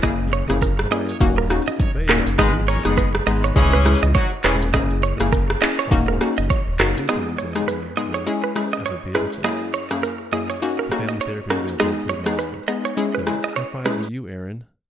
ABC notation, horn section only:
X:1
M:4/4
L:1/16
Q:"Swing 16ths" 1/4=102
K:G#m
V:1 name="Horn section"
z16 | [G,DB] z [CAc] [B,Gd]2 z [G,DB]2 [E,CG]3 z [F,DF] z [E,CG] z | z16 | z16 |
z16 | z16 |]